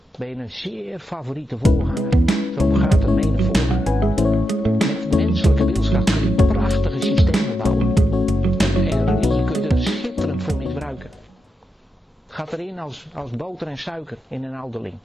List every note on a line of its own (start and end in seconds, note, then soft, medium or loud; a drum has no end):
1.65 1.89 E1 loud
1.65 2.24 G#3 medium
1.65 2.24 C#4 medium
1.65 2.25 E4 medium
1.65 2.25 B4 medium
1.65 kick loud
1.65 closed hi-hat medium
1.81 muted clean electric guitar stroke soft
1.97 2.09 G#3 medium
1.97 closed hi-hat medium
2.12 2.24 E2 medium
2.12 2.24 B3 medium
2.12 kick medium
2.28 2.40 G#3 medium
2.28 snare medium
2.28 closed hi-hat medium
2.59 2.83 C#2 medium
2.59 2.89 G#3 medium
2.59 2.90 C#4 medium
2.59 2.90 E4 medium
2.59 2.90 C#5 medium
2.59 muted clean electric guitar stroke soft
2.59 closed hi-hat medium
2.76 2.88 F#3 medium
2.91 3.15 G#1 medium
2.91 3.03 G#3 medium
2.91 kick medium
2.91 closed hi-hat medium
3.07 3.76 G#3 medium
3.07 3.76 C#4 medium
3.07 3.77 E4 medium
3.07 3.55 C#5 medium
3.23 3.47 G#1 medium
3.23 muted clean electric guitar stroke soft
3.23 closed hi-hat medium
3.39 3.51 F#3 medium
3.54 3.78 B1 medium
3.54 snare loud
3.54 closed hi-hat medium
3.71 3.83 F#3 medium
3.71 3.86 F#5 medium
3.86 4.10 G#1 medium
3.86 4.02 B4 medium
3.86 4.01 G#5 medium
3.86 muted clean electric guitar stroke soft
3.86 closed hi-hat medium
4.02 4.14 G#3 medium
4.02 4.32 G#4 soft
4.02 4.32 E5 medium
4.17 4.41 A1 medium
4.17 4.77 A3 medium
4.17 4.77 C#4 medium
4.17 4.77 E4 medium
4.17 4.25 C5 medium
4.17 closed hi-hat medium
4.25 4.81 C#5 medium
4.34 muted clean electric guitar stroke soft
4.49 4.61 G#3 medium
4.49 closed hi-hat medium
4.65 4.77 A2 medium
4.65 4.77 A3 medium
4.81 4.93 G#3 medium
4.81 snare medium
4.81 closed hi-hat medium
5.12 5.36 E2 medium
5.12 5.42 A3 medium
5.12 5.42 C#4 medium
5.12 5.42 E4 medium
5.12 5.43 C#5 medium
5.12 muted clean electric guitar stroke soft
5.12 closed hi-hat medium
5.28 5.40 F#3 medium
5.44 5.68 C#2 medium
5.44 5.56 G#3 medium
5.44 kick medium
5.44 closed hi-hat medium
5.59 6.29 A3 medium
5.59 6.29 C#4 medium
5.59 6.29 E4 medium
5.59 6.30 C#5 medium
5.76 5.99 G#1 medium
5.76 muted clean electric guitar stroke soft
5.76 closed hi-hat medium
5.92 6.04 F#3 medium
6.07 6.31 A1 medium
6.07 snare loud
6.07 closed hi-hat medium
6.23 6.35 F#3 medium
6.38 6.86 F#1 medium
6.38 7.40 A3 medium
6.38 7.40 C#4 medium
6.38 7.40 F#4 medium
6.38 7.40 C#5 loud
6.38 muted clean electric guitar stroke soft
6.38 kick medium
6.38 closed hi-hat medium
6.55 6.67 G#3 medium
6.71 closed hi-hat medium
6.87 muted clean electric guitar stroke soft
7.02 7.14 G#3 medium
7.02 closed hi-hat medium
7.18 7.30 F#2 medium
7.18 7.30 A3 medium
7.18 kick medium
7.34 7.46 G#3 medium
7.34 snare medium
7.34 closed hi-hat medium
7.65 7.89 B1 medium
7.65 7.95 A3 medium
7.65 7.95 C#4 medium
7.65 7.95 F#4 medium
7.65 7.95 C#5 medium
7.65 muted clean electric guitar stroke soft
7.65 closed hi-hat medium
7.81 7.93 F#3 medium
7.97 8.21 A1 medium
7.97 8.09 G#3 medium
7.97 kick medium
7.97 closed hi-hat medium
8.12 8.81 A3 medium
8.12 8.82 C#4 medium
8.12 8.60 F#4 medium
8.12 8.60 C#5 medium
8.28 8.52 F#1 medium
8.28 muted clean electric guitar stroke soft
8.28 closed hi-hat medium
8.44 8.56 F#3 medium
8.60 8.84 F#1 medium
8.60 snare loud
8.60 closed hi-hat medium
8.76 8.88 F#3 medium
8.76 8.91 E4 medium
8.76 8.91 C#5 medium
8.91 9.15 A1 medium
8.91 9.07 G#4 medium
8.91 9.07 E5 medium
8.91 muted clean electric guitar stroke soft
8.91 closed hi-hat medium
9.08 9.19 G#3 medium
9.08 9.38 A4 soft
9.08 9.38 F#5 medium
9.23 9.47 B1 medium
9.23 9.82 B3 medium
9.23 9.82 D#4 medium
9.23 9.83 F#4 medium
9.23 9.30 B4 medium
9.23 closed hi-hat medium
9.30 9.86 C#5 medium
9.39 muted clean electric guitar stroke soft
9.55 9.67 G#3 medium
9.55 closed hi-hat medium
9.71 9.82 B2 medium
9.71 9.82 B3 medium
9.71 kick medium
9.87 9.98 G#3 medium
9.87 snare medium
9.87 closed hi-hat medium
10.17 10.42 F#2 medium
10.17 10.47 B3 medium
10.17 10.48 D#4 medium
10.17 10.48 F#4 medium
10.17 10.48 C#5 medium
10.17 muted clean electric guitar stroke soft
10.17 closed hi-hat medium
10.34 10.46 F#3 medium
10.49 10.61 G#3 medium
10.49 kick medium
10.49 closed hi-hat medium
10.65 10.77 D#2 medium
10.65 11.34 B3 medium
10.65 11.34 D#4 medium
10.65 11.35 F#4 medium
10.65 11.35 C#5 medium
10.81 10.93 C#2 medium
10.81 11.10 D#5 medium
10.81 muted clean electric guitar stroke soft
10.81 closed hi-hat medium
10.97 11.09 F#1 medium
10.97 11.09 F#3 medium
11.13 11.24 G#1 medium
11.13 11.27 F#5 medium
11.13 snare soft
11.13 closed hi-hat medium
11.28 11.40 F#3 medium
11.28 11.43 G#5 medium
11.28 high tom medium
11.44 11.68 A1 medium
11.44 11.74 A5 medium
11.44 muted clean electric guitar stroke soft
11.44 closed hi-hat medium
11.44 mid tom medium
11.60 11.72 G#3 medium
11.60 floor tom medium